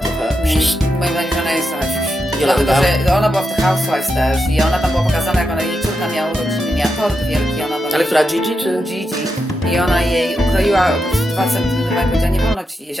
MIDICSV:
0, 0, Header, 1, 6, 480
1, 0, Start_track
1, 0, Tempo, 503356
1, 776, Time_signature, 9, 3, 24, 8
1, 11969, End_track
2, 0, Start_track
2, 0, Title_t, "Lead electric guitar"
2, 0, Program_c, 0, 29
2, 0, Note_on_c, 0, 76, 73
2, 504, Note_off_c, 0, 76, 0
2, 1025, Note_on_c, 0, 72, 79
2, 1733, Note_on_c, 0, 76, 78
2, 1762, Note_off_c, 0, 72, 0
2, 1972, Note_off_c, 0, 76, 0
2, 1976, Note_on_c, 0, 74, 80
2, 2222, Note_on_c, 0, 72, 61
2, 2224, Note_off_c, 0, 74, 0
2, 2902, Note_off_c, 0, 72, 0
2, 3184, Note_on_c, 0, 76, 72
2, 3863, Note_off_c, 0, 76, 0
2, 3909, Note_on_c, 0, 79, 87
2, 4150, Note_off_c, 0, 79, 0
2, 4169, Note_on_c, 0, 78, 82
2, 4230, Note_off_c, 0, 78, 0
2, 4398, Note_on_c, 0, 76, 69
2, 4894, Note_off_c, 0, 76, 0
2, 4894, Note_on_c, 0, 74, 69
2, 5070, Note_off_c, 0, 74, 0
2, 5335, Note_on_c, 0, 72, 89
2, 6019, Note_off_c, 0, 72, 0
2, 6054, Note_on_c, 0, 75, 84
2, 6285, Note_off_c, 0, 75, 0
2, 6289, Note_on_c, 0, 74, 89
2, 7012, Note_on_c, 0, 72, 81
2, 7036, Note_off_c, 0, 74, 0
2, 7252, Note_off_c, 0, 72, 0
2, 7255, Note_on_c, 0, 69, 71
2, 8900, Note_off_c, 0, 69, 0
2, 9418, Note_on_c, 0, 76, 98
2, 9865, Note_off_c, 0, 76, 0
2, 9907, Note_on_c, 0, 74, 92
2, 10142, Note_on_c, 0, 72, 88
2, 10151, Note_off_c, 0, 74, 0
2, 10587, Note_off_c, 0, 72, 0
2, 10613, Note_on_c, 0, 71, 81
2, 11581, Note_on_c, 0, 76, 99
2, 11604, Note_off_c, 0, 71, 0
2, 11645, Note_off_c, 0, 76, 0
2, 11813, Note_on_c, 0, 72, 77
2, 11969, Note_off_c, 0, 72, 0
2, 11969, End_track
3, 0, Start_track
3, 0, Title_t, "Clean electric guitar"
3, 0, Program_c, 1, 27
3, 46, Note_on_c, 1, 64, 63
3, 241, Note_off_c, 1, 64, 0
3, 287, Note_on_c, 1, 62, 61
3, 673, Note_off_c, 1, 62, 0
3, 771, Note_on_c, 1, 64, 68
3, 1156, Note_off_c, 1, 64, 0
3, 1255, Note_on_c, 1, 64, 66
3, 1638, Note_off_c, 1, 64, 0
3, 1740, Note_on_c, 1, 60, 72
3, 2121, Note_off_c, 1, 60, 0
3, 2222, Note_on_c, 1, 62, 71
3, 2411, Note_off_c, 1, 62, 0
3, 2461, Note_on_c, 1, 60, 64
3, 2842, Note_off_c, 1, 60, 0
3, 2937, Note_on_c, 1, 64, 69
3, 3320, Note_off_c, 1, 64, 0
3, 3413, Note_on_c, 1, 64, 71
3, 3797, Note_off_c, 1, 64, 0
3, 3895, Note_on_c, 1, 60, 69
3, 4278, Note_off_c, 1, 60, 0
3, 4370, Note_on_c, 1, 62, 72
3, 4564, Note_off_c, 1, 62, 0
3, 4612, Note_on_c, 1, 60, 65
3, 4997, Note_off_c, 1, 60, 0
3, 5098, Note_on_c, 1, 65, 75
3, 5480, Note_off_c, 1, 65, 0
3, 5574, Note_on_c, 1, 65, 73
3, 5958, Note_off_c, 1, 65, 0
3, 6050, Note_on_c, 1, 60, 69
3, 6436, Note_off_c, 1, 60, 0
3, 6537, Note_on_c, 1, 62, 68
3, 6729, Note_off_c, 1, 62, 0
3, 6777, Note_on_c, 1, 60, 63
3, 7160, Note_off_c, 1, 60, 0
3, 7255, Note_on_c, 1, 64, 66
3, 7639, Note_off_c, 1, 64, 0
3, 7742, Note_on_c, 1, 64, 69
3, 8123, Note_off_c, 1, 64, 0
3, 8215, Note_on_c, 1, 60, 68
3, 8600, Note_off_c, 1, 60, 0
3, 8693, Note_on_c, 1, 62, 65
3, 8887, Note_off_c, 1, 62, 0
3, 8926, Note_on_c, 1, 60, 61
3, 9314, Note_off_c, 1, 60, 0
3, 9413, Note_on_c, 1, 64, 72
3, 9798, Note_off_c, 1, 64, 0
3, 9895, Note_on_c, 1, 64, 79
3, 10279, Note_off_c, 1, 64, 0
3, 10375, Note_on_c, 1, 62, 76
3, 10568, Note_off_c, 1, 62, 0
3, 10608, Note_on_c, 1, 64, 75
3, 10804, Note_off_c, 1, 64, 0
3, 10852, Note_on_c, 1, 60, 81
3, 11237, Note_off_c, 1, 60, 0
3, 11577, Note_on_c, 1, 64, 75
3, 11959, Note_off_c, 1, 64, 0
3, 11969, End_track
4, 0, Start_track
4, 0, Title_t, "Hollow-body jazz guitar"
4, 0, Program_c, 2, 26
4, 0, Note_on_c, 2, 55, 58
4, 0, Note_on_c, 2, 59, 52
4, 0, Note_on_c, 2, 64, 54
4, 0, Note_on_c, 2, 67, 62
4, 129, Note_off_c, 2, 55, 0
4, 132, Note_off_c, 2, 59, 0
4, 135, Note_off_c, 2, 64, 0
4, 139, Note_off_c, 2, 67, 0
4, 525, Note_on_c, 2, 55, 72
4, 527, Note_on_c, 2, 59, 66
4, 531, Note_on_c, 2, 64, 71
4, 536, Note_on_c, 2, 67, 78
4, 730, Note_off_c, 2, 59, 0
4, 731, Note_off_c, 2, 55, 0
4, 733, Note_off_c, 2, 64, 0
4, 736, Note_off_c, 2, 67, 0
4, 776, Note_on_c, 2, 55, 78
4, 782, Note_on_c, 2, 60, 67
4, 785, Note_on_c, 2, 64, 76
4, 790, Note_on_c, 2, 67, 87
4, 976, Note_off_c, 2, 55, 0
4, 979, Note_off_c, 2, 60, 0
4, 980, Note_off_c, 2, 64, 0
4, 983, Note_off_c, 2, 67, 0
4, 1003, Note_on_c, 2, 55, 57
4, 1010, Note_on_c, 2, 60, 57
4, 1017, Note_on_c, 2, 64, 51
4, 1025, Note_on_c, 2, 67, 66
4, 1209, Note_off_c, 2, 55, 0
4, 1213, Note_off_c, 2, 60, 0
4, 1216, Note_off_c, 2, 64, 0
4, 1220, Note_off_c, 2, 67, 0
4, 1265, Note_on_c, 2, 55, 59
4, 1269, Note_on_c, 2, 60, 55
4, 1274, Note_on_c, 2, 64, 53
4, 1275, Note_on_c, 2, 67, 65
4, 1360, Note_off_c, 2, 55, 0
4, 1363, Note_off_c, 2, 60, 0
4, 1364, Note_off_c, 2, 64, 0
4, 1365, Note_off_c, 2, 67, 0
4, 1373, Note_on_c, 2, 55, 56
4, 1378, Note_on_c, 2, 60, 53
4, 1385, Note_on_c, 2, 64, 49
4, 1388, Note_on_c, 2, 66, 66
4, 1474, Note_off_c, 2, 55, 0
4, 1478, Note_off_c, 2, 60, 0
4, 1479, Note_off_c, 2, 64, 0
4, 1482, Note_off_c, 2, 66, 0
4, 1498, Note_on_c, 2, 55, 57
4, 1504, Note_on_c, 2, 60, 57
4, 1506, Note_on_c, 2, 64, 57
4, 1516, Note_on_c, 2, 67, 69
4, 1796, Note_off_c, 2, 55, 0
4, 1800, Note_off_c, 2, 60, 0
4, 1800, Note_off_c, 2, 64, 0
4, 1806, Note_off_c, 2, 67, 0
4, 1860, Note_on_c, 2, 55, 65
4, 1865, Note_on_c, 2, 64, 58
4, 1866, Note_on_c, 2, 60, 58
4, 1872, Note_on_c, 2, 67, 75
4, 2557, Note_off_c, 2, 55, 0
4, 2558, Note_off_c, 2, 64, 0
4, 2560, Note_off_c, 2, 60, 0
4, 2563, Note_off_c, 2, 67, 0
4, 2691, Note_on_c, 2, 55, 71
4, 2695, Note_on_c, 2, 60, 62
4, 2701, Note_on_c, 2, 64, 66
4, 2707, Note_on_c, 2, 67, 79
4, 3492, Note_off_c, 2, 55, 0
4, 3495, Note_off_c, 2, 60, 0
4, 3498, Note_off_c, 2, 64, 0
4, 3500, Note_off_c, 2, 67, 0
4, 3644, Note_on_c, 2, 55, 61
4, 3648, Note_on_c, 2, 60, 55
4, 3654, Note_on_c, 2, 64, 54
4, 3660, Note_on_c, 2, 67, 62
4, 4450, Note_off_c, 2, 55, 0
4, 4450, Note_off_c, 2, 60, 0
4, 4454, Note_off_c, 2, 64, 0
4, 4457, Note_off_c, 2, 67, 0
4, 4848, Note_on_c, 2, 55, 65
4, 4853, Note_on_c, 2, 60, 62
4, 4855, Note_on_c, 2, 64, 60
4, 4858, Note_on_c, 2, 67, 73
4, 5053, Note_off_c, 2, 55, 0
4, 5054, Note_off_c, 2, 60, 0
4, 5056, Note_off_c, 2, 64, 0
4, 5056, Note_off_c, 2, 67, 0
4, 5093, Note_on_c, 2, 56, 83
4, 5099, Note_on_c, 2, 60, 75
4, 5105, Note_on_c, 2, 65, 73
4, 5110, Note_on_c, 2, 68, 86
4, 5295, Note_off_c, 2, 56, 0
4, 5298, Note_off_c, 2, 60, 0
4, 5302, Note_off_c, 2, 65, 0
4, 5303, Note_off_c, 2, 68, 0
4, 5333, Note_on_c, 2, 56, 63
4, 5338, Note_on_c, 2, 60, 61
4, 5340, Note_on_c, 2, 65, 57
4, 5346, Note_on_c, 2, 68, 69
4, 5536, Note_off_c, 2, 56, 0
4, 5537, Note_off_c, 2, 60, 0
4, 5539, Note_off_c, 2, 65, 0
4, 5542, Note_off_c, 2, 68, 0
4, 5574, Note_on_c, 2, 56, 62
4, 5575, Note_on_c, 2, 60, 60
4, 5579, Note_on_c, 2, 65, 59
4, 5586, Note_on_c, 2, 68, 71
4, 5676, Note_off_c, 2, 56, 0
4, 5676, Note_off_c, 2, 60, 0
4, 5678, Note_off_c, 2, 65, 0
4, 5682, Note_off_c, 2, 68, 0
4, 5691, Note_on_c, 2, 60, 50
4, 5692, Note_on_c, 2, 56, 54
4, 5699, Note_on_c, 2, 65, 54
4, 5705, Note_on_c, 2, 68, 61
4, 5785, Note_off_c, 2, 56, 0
4, 5794, Note_off_c, 2, 60, 0
4, 5796, Note_on_c, 2, 56, 64
4, 5799, Note_off_c, 2, 65, 0
4, 5801, Note_off_c, 2, 68, 0
4, 5805, Note_on_c, 2, 60, 61
4, 5809, Note_on_c, 2, 65, 57
4, 5814, Note_on_c, 2, 68, 71
4, 6107, Note_off_c, 2, 56, 0
4, 6111, Note_off_c, 2, 60, 0
4, 6114, Note_off_c, 2, 65, 0
4, 6114, Note_off_c, 2, 68, 0
4, 6154, Note_on_c, 2, 56, 70
4, 6159, Note_on_c, 2, 60, 59
4, 6165, Note_on_c, 2, 65, 64
4, 6174, Note_on_c, 2, 68, 72
4, 6866, Note_off_c, 2, 56, 0
4, 6867, Note_off_c, 2, 60, 0
4, 6871, Note_off_c, 2, 65, 0
4, 6875, Note_off_c, 2, 68, 0
4, 6998, Note_on_c, 2, 56, 66
4, 7003, Note_on_c, 2, 60, 64
4, 7009, Note_on_c, 2, 65, 64
4, 7014, Note_on_c, 2, 68, 73
4, 7249, Note_off_c, 2, 56, 0
4, 7251, Note_off_c, 2, 60, 0
4, 7255, Note_off_c, 2, 65, 0
4, 7256, Note_off_c, 2, 68, 0
4, 7972, Note_on_c, 2, 57, 67
4, 7982, Note_on_c, 2, 60, 60
4, 7986, Note_on_c, 2, 64, 61
4, 7991, Note_on_c, 2, 69, 74
4, 8774, Note_off_c, 2, 57, 0
4, 8780, Note_off_c, 2, 60, 0
4, 8781, Note_off_c, 2, 64, 0
4, 8784, Note_off_c, 2, 69, 0
4, 9178, Note_on_c, 2, 57, 76
4, 9184, Note_on_c, 2, 60, 70
4, 9189, Note_on_c, 2, 64, 72
4, 9193, Note_on_c, 2, 69, 86
4, 9379, Note_off_c, 2, 57, 0
4, 9381, Note_off_c, 2, 60, 0
4, 9384, Note_off_c, 2, 64, 0
4, 9385, Note_off_c, 2, 69, 0
4, 9429, Note_on_c, 2, 59, 76
4, 9431, Note_on_c, 2, 60, 74
4, 9434, Note_on_c, 2, 64, 67
4, 9439, Note_on_c, 2, 69, 86
4, 9824, Note_off_c, 2, 59, 0
4, 9824, Note_off_c, 2, 60, 0
4, 9826, Note_off_c, 2, 64, 0
4, 9829, Note_off_c, 2, 69, 0
4, 9895, Note_on_c, 2, 59, 70
4, 9899, Note_on_c, 2, 60, 65
4, 9904, Note_on_c, 2, 64, 64
4, 9909, Note_on_c, 2, 69, 76
4, 10297, Note_off_c, 2, 59, 0
4, 10299, Note_off_c, 2, 64, 0
4, 10300, Note_off_c, 2, 60, 0
4, 10303, Note_off_c, 2, 69, 0
4, 10359, Note_on_c, 2, 59, 70
4, 10369, Note_on_c, 2, 60, 65
4, 10369, Note_on_c, 2, 64, 63
4, 10379, Note_on_c, 2, 69, 78
4, 10768, Note_off_c, 2, 59, 0
4, 10772, Note_off_c, 2, 64, 0
4, 10774, Note_off_c, 2, 60, 0
4, 10778, Note_off_c, 2, 69, 0
4, 10854, Note_on_c, 2, 59, 67
4, 10859, Note_on_c, 2, 60, 63
4, 10865, Note_on_c, 2, 64, 66
4, 10872, Note_on_c, 2, 69, 71
4, 11255, Note_off_c, 2, 59, 0
4, 11258, Note_off_c, 2, 60, 0
4, 11261, Note_off_c, 2, 64, 0
4, 11264, Note_off_c, 2, 69, 0
4, 11346, Note_on_c, 2, 59, 94
4, 11350, Note_on_c, 2, 60, 88
4, 11354, Note_on_c, 2, 64, 85
4, 11354, Note_on_c, 2, 69, 105
4, 11741, Note_off_c, 2, 59, 0
4, 11743, Note_off_c, 2, 60, 0
4, 11745, Note_off_c, 2, 64, 0
4, 11745, Note_off_c, 2, 69, 0
4, 11816, Note_on_c, 2, 59, 63
4, 11822, Note_on_c, 2, 60, 64
4, 11828, Note_on_c, 2, 64, 62
4, 11833, Note_on_c, 2, 69, 73
4, 11969, Note_off_c, 2, 59, 0
4, 11969, Note_off_c, 2, 60, 0
4, 11969, Note_off_c, 2, 64, 0
4, 11969, Note_off_c, 2, 69, 0
4, 11969, End_track
5, 0, Start_track
5, 0, Title_t, "Upright bass"
5, 0, Program_c, 3, 32
5, 0, Note_on_c, 3, 28, 66
5, 137, Note_off_c, 3, 28, 0
5, 411, Note_on_c, 3, 38, 63
5, 619, Note_off_c, 3, 38, 0
5, 770, Note_on_c, 3, 36, 75
5, 979, Note_off_c, 3, 36, 0
5, 1252, Note_on_c, 3, 40, 74
5, 1461, Note_off_c, 3, 40, 0
5, 1728, Note_on_c, 3, 40, 78
5, 1938, Note_off_c, 3, 40, 0
5, 2089, Note_on_c, 3, 33, 68
5, 2299, Note_off_c, 3, 33, 0
5, 2570, Note_on_c, 3, 36, 83
5, 2883, Note_off_c, 3, 36, 0
5, 2933, Note_on_c, 3, 48, 81
5, 3142, Note_off_c, 3, 48, 0
5, 3415, Note_on_c, 3, 48, 79
5, 3623, Note_off_c, 3, 48, 0
5, 3894, Note_on_c, 3, 36, 66
5, 4205, Note_off_c, 3, 36, 0
5, 4251, Note_on_c, 3, 36, 74
5, 4461, Note_off_c, 3, 36, 0
5, 4734, Note_on_c, 3, 45, 71
5, 4943, Note_off_c, 3, 45, 0
5, 5093, Note_on_c, 3, 41, 80
5, 5302, Note_off_c, 3, 41, 0
5, 5565, Note_on_c, 3, 46, 75
5, 5778, Note_off_c, 3, 46, 0
5, 6044, Note_on_c, 3, 46, 78
5, 6257, Note_off_c, 3, 46, 0
5, 6399, Note_on_c, 3, 38, 68
5, 6614, Note_off_c, 3, 38, 0
5, 6880, Note_on_c, 3, 34, 78
5, 7198, Note_off_c, 3, 34, 0
5, 9418, Note_on_c, 3, 33, 82
5, 9625, Note_off_c, 3, 33, 0
5, 9903, Note_on_c, 3, 30, 79
5, 10108, Note_off_c, 3, 30, 0
5, 10253, Note_on_c, 3, 40, 77
5, 10463, Note_off_c, 3, 40, 0
5, 10617, Note_on_c, 3, 45, 79
5, 11031, Note_off_c, 3, 45, 0
5, 11095, Note_on_c, 3, 33, 86
5, 11303, Note_off_c, 3, 33, 0
5, 11459, Note_on_c, 3, 30, 79
5, 11562, Note_off_c, 3, 30, 0
5, 11579, Note_on_c, 3, 30, 83
5, 11969, Note_off_c, 3, 30, 0
5, 11969, End_track
6, 0, Start_track
6, 0, Title_t, "Drums"
6, 48, Note_on_c, 9, 37, 88
6, 48, Note_on_c, 9, 42, 67
6, 143, Note_off_c, 9, 37, 0
6, 143, Note_off_c, 9, 42, 0
6, 290, Note_on_c, 9, 36, 59
6, 293, Note_on_c, 9, 42, 48
6, 385, Note_off_c, 9, 36, 0
6, 389, Note_off_c, 9, 42, 0
6, 530, Note_on_c, 9, 36, 69
6, 534, Note_on_c, 9, 42, 54
6, 625, Note_off_c, 9, 36, 0
6, 629, Note_off_c, 9, 42, 0
6, 770, Note_on_c, 9, 42, 73
6, 771, Note_on_c, 9, 36, 81
6, 866, Note_off_c, 9, 36, 0
6, 866, Note_off_c, 9, 42, 0
6, 1010, Note_on_c, 9, 42, 54
6, 1106, Note_off_c, 9, 42, 0
6, 1256, Note_on_c, 9, 37, 90
6, 1256, Note_on_c, 9, 42, 72
6, 1351, Note_off_c, 9, 37, 0
6, 1351, Note_off_c, 9, 42, 0
6, 1496, Note_on_c, 9, 42, 57
6, 1591, Note_off_c, 9, 42, 0
6, 1733, Note_on_c, 9, 42, 73
6, 1829, Note_off_c, 9, 42, 0
6, 1977, Note_on_c, 9, 42, 49
6, 2073, Note_off_c, 9, 42, 0
6, 2219, Note_on_c, 9, 37, 90
6, 2219, Note_on_c, 9, 42, 68
6, 2314, Note_off_c, 9, 37, 0
6, 2314, Note_off_c, 9, 42, 0
6, 2455, Note_on_c, 9, 36, 61
6, 2456, Note_on_c, 9, 42, 45
6, 2550, Note_off_c, 9, 36, 0
6, 2552, Note_off_c, 9, 42, 0
6, 2696, Note_on_c, 9, 36, 70
6, 2696, Note_on_c, 9, 42, 54
6, 2791, Note_off_c, 9, 36, 0
6, 2791, Note_off_c, 9, 42, 0
6, 2936, Note_on_c, 9, 36, 96
6, 2937, Note_on_c, 9, 42, 66
6, 3031, Note_off_c, 9, 36, 0
6, 3032, Note_off_c, 9, 42, 0
6, 3182, Note_on_c, 9, 42, 51
6, 3277, Note_off_c, 9, 42, 0
6, 3417, Note_on_c, 9, 38, 91
6, 3417, Note_on_c, 9, 42, 67
6, 3513, Note_off_c, 9, 38, 0
6, 3513, Note_off_c, 9, 42, 0
6, 3659, Note_on_c, 9, 42, 51
6, 3755, Note_off_c, 9, 42, 0
6, 3893, Note_on_c, 9, 42, 68
6, 3988, Note_off_c, 9, 42, 0
6, 4133, Note_on_c, 9, 42, 46
6, 4229, Note_off_c, 9, 42, 0
6, 4376, Note_on_c, 9, 38, 92
6, 4376, Note_on_c, 9, 42, 70
6, 4472, Note_off_c, 9, 38, 0
6, 4472, Note_off_c, 9, 42, 0
6, 4614, Note_on_c, 9, 36, 56
6, 4617, Note_on_c, 9, 38, 29
6, 4617, Note_on_c, 9, 42, 52
6, 4709, Note_off_c, 9, 36, 0
6, 4712, Note_off_c, 9, 38, 0
6, 4712, Note_off_c, 9, 42, 0
6, 4853, Note_on_c, 9, 36, 73
6, 4857, Note_on_c, 9, 42, 60
6, 4948, Note_off_c, 9, 36, 0
6, 4952, Note_off_c, 9, 42, 0
6, 5093, Note_on_c, 9, 36, 93
6, 5097, Note_on_c, 9, 42, 76
6, 5189, Note_off_c, 9, 36, 0
6, 5192, Note_off_c, 9, 42, 0
6, 5336, Note_on_c, 9, 42, 56
6, 5431, Note_off_c, 9, 42, 0
6, 5573, Note_on_c, 9, 38, 93
6, 5573, Note_on_c, 9, 42, 75
6, 5668, Note_off_c, 9, 38, 0
6, 5668, Note_off_c, 9, 42, 0
6, 5808, Note_on_c, 9, 42, 54
6, 5904, Note_off_c, 9, 42, 0
6, 6048, Note_on_c, 9, 42, 71
6, 6143, Note_off_c, 9, 42, 0
6, 6291, Note_on_c, 9, 42, 50
6, 6387, Note_off_c, 9, 42, 0
6, 6528, Note_on_c, 9, 38, 96
6, 6528, Note_on_c, 9, 42, 71
6, 6623, Note_off_c, 9, 38, 0
6, 6623, Note_off_c, 9, 42, 0
6, 6768, Note_on_c, 9, 36, 58
6, 6768, Note_on_c, 9, 42, 47
6, 6863, Note_off_c, 9, 36, 0
6, 6863, Note_off_c, 9, 42, 0
6, 7007, Note_on_c, 9, 36, 72
6, 7007, Note_on_c, 9, 42, 57
6, 7103, Note_off_c, 9, 36, 0
6, 7103, Note_off_c, 9, 42, 0
6, 8694, Note_on_c, 9, 38, 47
6, 8789, Note_off_c, 9, 38, 0
6, 8819, Note_on_c, 9, 38, 45
6, 8914, Note_off_c, 9, 38, 0
6, 8937, Note_on_c, 9, 48, 52
6, 9033, Note_off_c, 9, 48, 0
6, 9055, Note_on_c, 9, 47, 59
6, 9151, Note_off_c, 9, 47, 0
6, 9173, Note_on_c, 9, 45, 80
6, 9269, Note_off_c, 9, 45, 0
6, 9291, Note_on_c, 9, 43, 66
6, 9386, Note_off_c, 9, 43, 0
6, 11969, End_track
0, 0, End_of_file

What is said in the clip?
trochę... Nie, moim zdaniem, że ona jest trochę... Jolanda. Dlatego, że ona była w The Housewives też i ona tam była pokazana, jak ona, jej córka miała urodziny, miała tort wielki, ona do Ale która Gigi, czy... Gigi. I ona jej ukroiła po prostu dwa centymetry i powiedziała, nie wolno ci jeść.